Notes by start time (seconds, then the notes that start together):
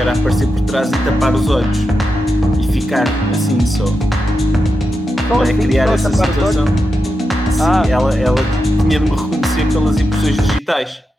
0.03 D#4
0.14 G#1, cabasa
0.30 F#3, mid tom, cabasa
0.41 kick, cabasa
0.56 G#1 G#4
0.68 cabasa
0.83 B3, cabasa
0.94 kick, clap, cabasa
1.09 G#1 D#4
1.21 cabasa
1.36 G#3, cabasa
1.47 G#1, kick, cabasa
1.62 G#3, clap
1.74 cabasa
1.89 G#1 G#4, mid tom, cabasa
2.00 kick, clap, cabasa
2.15 D#4
2.27 G#1, cabasa
2.42 F#3, mid tom, cabasa
2.53 kick, cabasa
2.69 G#1 G#4
2.81 cabasa
2.95 C#4, cabasa
3.06 G#4, kick, clap, cabasa
3.22 G#2 G#3
3.33 D#3, cabasa
3.48 G#3, cabasa
3.59 G#1, kick, closed hi-hat, cabasa
3.74 G#3, closed hi-hat
3.86 cabasa
4.01 G#1 G#4, closed hi-hat, djembe slap, cabasa
4.12 kick, clap, closed hi-hat, cabasa
4.27 D#4, closed hi-hat, djembe slap
4.39 G#1, cabasa
4.54 F#3, closed hi-hat, mid tom, djembe bass, cabasa
4.66 kick, closed hi-hat, cabasa
4.81 G#1 G#4, closed hi-hat, djembe slap
4.92 djembe tone, cabasa
5.07 B3, closed hi-hat, cabasa
5.18 kick, clap, closed hi-hat, cabasa
5.34 G#1 D#4, closed hi-hat
5.45 djembe slap, cabasa
5.60 G#3, djembe tone, cabasa
5.71 G#1, kick, closed hi-hat, cabasa
5.86 G#3, clap, closed hi-hat
5.98 cabasa
6.13 G#1 G#4, closed hi-hat, mid tom, djembe slap, cabasa
6.24 kick, clap, closed hi-hat, cabasa
6.39 D#4, closed hi-hat, djembe slap
6.51 G#1, cabasa
6.66 F#3, closed hi-hat, mid tom, cabasa
6.77 kick, closed hi-hat, cabasa
6.93 G#1 G#4, closed hi-hat
7.04 djembe tone, cabasa
7.19 B3, closed hi-hat, cabasa
7.31 kick, clap, closed hi-hat, cabasa
7.46 G#1 D#4, closed hi-hat, djembe tone, djembe bass
7.58 cabasa
7.73 G#3, cabasa
7.84 G#1, kick, closed hi-hat, cabasa
8.00 G#3, closed hi-hat
8.11 cabasa
8.26 G#1 G#4, closed hi-hat, djembe slap, cabasa
8.37 kick, clap, closed hi-hat, cabasa
8.53 D#4, closed hi-hat, djembe slap
8.64 G#1, cabasa
8.79 F#3, closed hi-hat, mid tom, djembe bass, cabasa
8.91 kick, closed hi-hat, cabasa
9.06 G#1 G#4, closed hi-hat, djembe slap
9.17 djembe tone, cabasa
9.32 B3, closed hi-hat, cabasa
9.44 kick, clap, closed hi-hat, cabasa
9.59 G#1 D#4, closed hi-hat
9.70 djembe slap, cabasa
9.85 G#3, djembe tone, cabasa
9.97 G#1, kick, closed hi-hat, cabasa
10.12 G#3, clap, closed hi-hat, cabasa
10.24 cabasa
10.38 G#1 G#4, closed hi-hat, mid tom, djembe slap, cabasa
10.50 kick, clap, closed hi-hat, cabasa